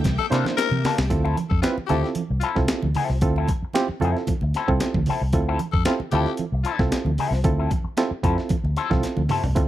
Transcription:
Already playing: string machine A#3 E5 G5 D6
0.04 fingered electric bass C2, kick, snare, closed hi-hat, muted conga, high conga
0.18 tenor saxophone A4, muted clean electric guitar stroke, muted conga
0.30 fingered electric bass C3, clean electric guitar E3 A#3 D4 A4, reed electric piano A#3 D4 E4 C5, snare, closed hi-hat
0.45 muted clean electric guitar stroke, snare, high conga
0.57 tenor saxophone A#4, muted clean electric guitar stroke, snare, closed hi-hat, muted conga
0.71 fingered electric bass C3, muted clean electric guitar stroke, muted conga, high conga
0.84 clean electric guitar E3 A#3 D4 A4, snare, open hi-hat, low conga
0.98 fingered electric bass C2, muted clean electric guitar stroke, snare
1.10 fingered electric bass D2, reed electric piano C4 E4 F4 A4, muted clean electric guitar stroke, kick, closed hi-hat, muted conga
1.24 clean electric guitar F3 C4 E4 A4, muted conga
1.37 muted clean electric guitar stroke, closed hi-hat, high conga
1.49 fingered electric bass F2, tenor saxophone A4, muted clean electric guitar stroke, kick
1.62 reed electric piano C4 E4 F4 B4, tenor saxophone F4, snare, closed hi-hat, muted conga
1.77 muted clean electric guitar stroke, muted fingered electric bass stroke, muted conga
1.86 fingered electric bass D2, clean electric guitar F3 C4 E4 A4, reed electric piano C4 E4 F4 A4, tenor saxophone G4, closed hi-hat, low conga
2.03 muted clean electric guitar stroke, snare
2.15 closed hi-hat, muted conga, high conga
2.30 fingered electric bass C2, muted clean electric guitar stroke
2.40 clean electric guitar F3 C4 E4 A4, tenor saxophone F4, closed hi-hat
2.56 fingered electric bass C2, reed electric piano C4 E4 F4 A4, muted clean electric guitar stroke, kick, snare
2.68 muted fingered electric bass stroke, muted clean electric guitar stroke, snare, closed hi-hat
2.82 fingered electric bass D2, muted clean electric guitar stroke, muted conga, high conga
2.95 clean electric guitar F3 C4 E4 A4, open hi-hat, low conga
3.09 fingered electric bass C2, muted clean electric guitar stroke, snare
3.21 fingered electric bass D2, reed electric piano C4 E4 F4 A4, muted clean electric guitar stroke, kick, closed hi-hat, muted conga
3.36 clean electric guitar F3 C4 E4 A4, muted conga
3.48 muted clean electric guitar stroke, kick, closed hi-hat, high conga
3.63 muted fingered electric bass stroke, muted clean electric guitar stroke
3.73 reed electric piano C4 E4 F4 G4, snare, closed hi-hat, muted conga
3.88 muted fingered electric bass stroke, muted clean electric guitar stroke, muted conga
4.00 fingered electric bass F2, clean electric guitar F3 C4, reed electric piano C4 E4 F4 A4, closed hi-hat, low conga
4.04 clean electric guitar E4 A4
4.17 muted clean electric guitar stroke, snare
4.27 kick, closed hi-hat, muted conga, high conga
4.41 fingered electric bass D2, muted clean electric guitar stroke, muted conga
4.54 clean electric guitar F3 C4 E4 A4, snare, closed hi-hat
4.68 fingered electric bass C2, reed electric piano C4 E4 F4 A4, muted clean electric guitar stroke, kick
4.80 muted clean electric guitar stroke, snare, closed hi-hat, muted conga
4.94 fingered electric bass D2, muted clean electric guitar stroke, kick, high conga
5.06 clean electric guitar F3 C4 E4, open hi-hat, low conga
5.10 clean electric guitar A4
5.21 fingered electric bass C2
5.33 fingered electric bass D2, reed electric piano C4 E4 F4 A4, muted clean electric guitar stroke, kick, closed hi-hat, muted conga
5.48 clean electric guitar F3 C4 E4 A4
5.59 muted clean electric guitar stroke, closed hi-hat, high conga
5.72 fingered electric bass F2, tenor saxophone A4, muted clean electric guitar stroke, kick
5.85 reed electric piano C4 E4 F4 A4, tenor saxophone F4, snare, closed hi-hat
6.00 muted fingered electric bass stroke, muted clean electric guitar stroke, muted conga
6.11 fingered electric bass D2, clean electric guitar F3 C4 E4 A4, reed electric piano C4 E4 F4 A4, tenor saxophone G4, closed hi-hat, low conga
6.26 muted clean electric guitar stroke, snare
6.37 closed hi-hat, muted conga, high conga
6.52 fingered electric bass C2, muted clean electric guitar stroke
6.63 clean electric guitar F3 C4 E4 A4, tenor saxophone F4, closed hi-hat
6.79 fingered electric bass C2, reed electric piano C4 E4 F4 A4, muted clean electric guitar stroke, kick, snare
6.91 muted fingered electric bass stroke, muted clean electric guitar stroke, snare, closed hi-hat
7.05 fingered electric bass D2, muted clean electric guitar stroke, high conga
7.18 clean electric guitar F3 C4 E4 A4, open hi-hat, low conga
7.31 fingered electric bass C2, muted clean electric guitar stroke, snare
7.44 fingered electric bass D2, reed electric piano C4 E4 F4 A4, muted clean electric guitar stroke, kick, closed hi-hat, muted conga, low conga
7.59 clean electric guitar F3 C4 E4 A4
7.71 muted clean electric guitar stroke, kick, closed hi-hat, high conga
7.84 muted fingered electric bass stroke, muted clean electric guitar stroke
7.97 reed electric piano C4 E4 F4 A4, muted clean electric guitar stroke, snare, closed hi-hat, muted conga
8.11 muted fingered electric bass stroke, muted clean electric guitar stroke
8.23 fingered electric bass F2, clean electric guitar F3 C4 E4 A4, reed electric piano C4 E4 F4 A4, kick, closed hi-hat, low conga
8.38 muted clean electric guitar stroke, snare
8.49 kick, closed hi-hat, muted conga, high conga
8.64 fingered electric bass D2, muted clean electric guitar stroke, muted conga
8.77 clean electric guitar F3 C4 E4 A4, snare, closed hi-hat
8.90 fingered electric bass C2, reed electric piano C4 E4 F4 A4, muted clean electric guitar stroke, kick, snare, high conga
9.03 muted clean electric guitar stroke, snare, closed hi-hat, muted conga
9.17 fingered electric bass D2, muted clean electric guitar stroke, muted conga, high conga
9.29 clean electric guitar F3 C4 E4 A4, mid tom, open hi-hat, low conga
9.44 fingered electric bass C2, muted clean electric guitar stroke, floor tom
9.55 fingered electric bass D2, reed electric piano C4 E4 F4 A4, muted clean electric guitar stroke, kick, closed hi-hat, muted conga

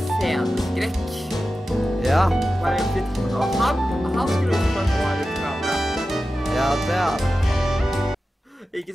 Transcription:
Already playing: upright bass F#2, trombone section D3 A3 B3 F#4, hollow-body jazz guitar D4 F#4
0.07 grand piano A5, ride
0.21 upright bass G#2, trombone section C3 G#3 A#3, grand piano F#3 A#3 C4 F#5, hollow-body jazz guitar G#3 C4 F#4 A#4, kick, ride
0.44 snare
0.57 upright bass F2, hollow-body jazz guitar G#3 C4 F#4 A#4, kick, snare, hi-hat pedal, ride
0.81 ride
0.94 upright bass D#2, hollow-body jazz guitar G#3 C4 F#4, kick, ride
0.99 hollow-body jazz guitar A#4
1.30 upright bass G#1, hollow-body jazz guitar G#3 C4, kick, snare, hi-hat pedal, ride
1.34 hollow-body jazz guitar F#4 A#4
1.67 upright bass G1, trombone section E3 A3 B3 G4, grand piano E3 A3 B3, kick, ride
1.72 hollow-body jazz guitar G3 B3 E4 A4
2.05 upright bass F1, hollow-body jazz guitar G3 B3 E4, kick, snare, hi-hat pedal, ride
2.09 hollow-body jazz guitar A4
2.29 grand piano E3 A3 B3 F#5
2.42 upright bass F#1, hollow-body jazz guitar G3 B3 E4, kick, ride
2.47 hollow-body jazz guitar A4
2.67 grand piano G5
2.78 upright bass G1, hollow-body jazz guitar G3 B3 E4 A4, kick, snare, hi-hat pedal, ride
3.14 upright bass A1, hollow-body jazz guitar A2 G3 C4, trombone section C3 E3, grand piano C3 G3 B3, kick, ride
3.19 hollow-body jazz guitar E4
3.28 snare
3.40 grand piano G5, snare
3.52 upright bass C2, hollow-body jazz guitar A2 G3 C4 E4, kick, snare, hi-hat pedal, ride
3.78 grand piano A5
3.88 upright bass D2, trombone section D3 F#4, hollow-body jazz guitar D3 A3 C4, grand piano E3 F#3 C4, high tom
3.92 hollow-body jazz guitar F#4
4.14 high tom
4.25 upright bass F#2, hollow-body jazz guitar D3 A3 C4 F#4, trombone section F#3 A3 D4, trumpet section C4 F#4 A4 D5, snare, hi-hat pedal
4.47 trombone section E3 B3 E4, trumpet section D4 A4 B4 E5
4.52 snare
4.62 upright bass G2, trombone section E3 A3 B3 G4, hollow-body jazz guitar G3 B3 E4 A4, kick, snare, crash
4.84 trombone section D4 E4 G4, trumpet section E4 B4 G5, kick, crash
4.88 trumpet section D5
4.99 upright bass F#2, hollow-body jazz guitar G3 B3 E4 A4, hi-hat pedal
5.22 trombone section D3 E3 A3, trumpet section E4 B4 D5 A5, ride
5.35 upright bass E2, hollow-body jazz guitar G3 B3 E4 A4, kick, ride
5.59 trombone section D4 E4 G4, trumpet section E4 B4 D5 G5
5.72 upright bass D2, hollow-body jazz guitar G3 B3 E4 A4, kick, hi-hat pedal, ride
5.94 trombone section E3 B3 E4, trumpet section D4 A4 B4 E5, muted upright bass stroke, snare
6.07 upright bass B1, hollow-body jazz guitar B2 G3 A3, trombone section D#3 G3 A3 D#4 G4, trumpet section A3 D4 G4 D#5, kick, ride
6.12 hollow-body jazz guitar D#4
6.31 trombone section G3 A3 D#4, trumpet section A3 D#4 G4 D5
6.45 upright bass A1, hollow-body jazz guitar B2 G3 A3 D#4, kick, hi-hat pedal, ride
6.70 snare
6.81 upright bass G1, hollow-body jazz guitar B2 G3 A3 D#4, kick, ride
7.06 snare
7.18 upright bass F1, hollow-body jazz guitar B2 G3 A3 D#4, trumpet section A3 D4 F4 C5, trombone section C4, kick, hi-hat pedal, ride
7.42 trombone section G3 B3 D4, trumpet section B3 F#4 G4 D5, kick, crash
7.55 upright bass E1, hollow-body jazz guitar E3 G3 D4 F#4, trombone section E3 G3 D4 G4
7.78 trombone section B3 D4 G4, trumpet section D4 G4 B4 F#5, kick
7.92 upright bass G1, hollow-body jazz guitar E3 G3 D4 F#4, hi-hat pedal, ride

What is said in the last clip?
CD-skrekk. Ja. Bare Og han, han skulle liksom få et år på kamera. Ja, det har blitt bra. Ikke